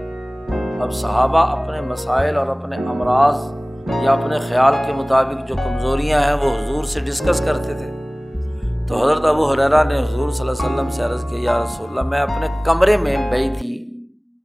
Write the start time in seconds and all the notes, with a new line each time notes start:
Already playing: A#1 D#3 G#3 A#3 C#4 D#4 F#4 G#4 A#4 C#5 D#5 F5
0.48 C2 F#3 A#3 D#4 C5
0.53 F#4 G#4
1.36 F5
1.56 D#5
1.78 C5
1.98 A#4
2.18 F2
2.76 A3 C4 D#4 F#4
3.02 A1
3.86 A#1 F3 A#3 D#4 C#5 F5
3.91 G#4 A#5
4.72 C#5 F5 G#5
5.54 F1 C#5 F#5
6.42 G#4 C#5 F5
6.96 C2
7.20 D#3 A3 C5
7.24 B1 C#4 F#4 A4 C#5
8.34 C#2
8.62 A#1
8.90 F#1 B3 D#4 F#4
9.35 C#5
9.76 C2 B4
10.20 A4
10.59 C#2 D#3 G#3 C#4 F4 F5 G#5 C#6
11.47 F5 G#5 C6
11.73 F2
12.00 D2
12.28 G#1 F5 A#5
13.14 C5 F5 G#5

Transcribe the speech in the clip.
اب صحابہ اپنے مسائل اور اپنے امراض یا اپنے خیال کے مطابق جو کمزوریاں ہیں وہ حضور سے ڈسکس کرتے تھے۔ تو حضرت ابو حرارا نے حضور صلی اللہ علیہ وسلم سے عرض کیا، یا رسول اللہ، میں اپنے کمرے میں بئی تھی